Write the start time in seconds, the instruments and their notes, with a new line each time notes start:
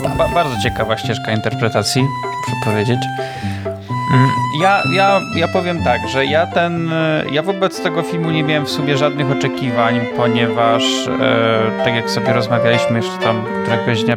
0.06 cello C3, violin A5
0.32 viola G4, violin E5
0.55 cello G2, violin G5
0.79 viola G4, violin E5
1.04 cello C3, violin F5
1.27 viola A4, violin F5
1.51 cello C3, violin F5
1.75 viola A4, violin F5
1.99 cello B2, violin B5
2.23 viola G4, violin F5
2.47 cello B2, violin A5
2.71 viola G4, violin F5
2.94 cello C3, violin G5
3.18 viola G4, violin E5
3.42 cello G2
3.65 viola G4, violin E5
3.89 cello B2, violin B5
4.13 viola G4, violin F5
4.37 cello B2
4.60 viola G4, violin F5 D6
4.72 violin E6
4.84 cello C3
5.08 viola G4, violin E5
5.32 cello G2, violin E5
5.56 viola G4, violin E5
5.79 cello F2, violin A5
6.03 viola E4, violin C5
6.27 cello G2, violin G5
6.52 viola F4, violin B4 F5
6.76 cello C3, violin E5
7.00 viola E4, violin C5
7.25 cello E4, violin C5
7.49 viola E4, violin D5
7.73 viola C4, violin G4 E5, cello A4
7.85 violin C5 G5
7.98 violin G4 E5
8.09 violin C5 G5
8.22 viola C4, violin G4 E5, cello G4
8.34 violin C5 G5
8.46 violin G4 E5
8.58 violin C5 G5
8.70 viola C4, cello F4, violin C5 A5
8.83 violin F5 C6
8.94 violin C5 A5
9.06 violin F5 C6
9.17 viola C4, cello F4, violin C5 A5
9.29 violin F5 C6
9.42 violin C5 A5
9.54 violin F5 C6
9.65 viola B3, cello B4, violin D5 G5
9.77 violin F5 B5
9.90 violin D5 G5
10.02 violin F5 B5
10.13 viola B3, cello A4, violin D5 G5
10.25 violin F5 B5
10.37 violin D5 G5
10.48 violin F5 B5
10.60 viola C4, cello G4, violin C5 G5
10.73 violin E5 C6
10.85 violin C5 G5
10.96 violin E5 C6
11.08 viola C4, violin C5 G5
11.20 violin E5 C6
11.32 violin C5 G5
11.43 violin E5 C6
11.55 viola G3, cello A#4
11.78 violin E5 G5
12.02 viola G3
12.25 cello C5, violin E5 G5
12.49 viola F3, cello D5
12.73 violin F5 A5
12.97 viola F#3, cello F#4
13.21 violin D5 A5
13.45 viola G3, cello A#4
13.69 violin D5 G5
13.94 viola A#3, cello A4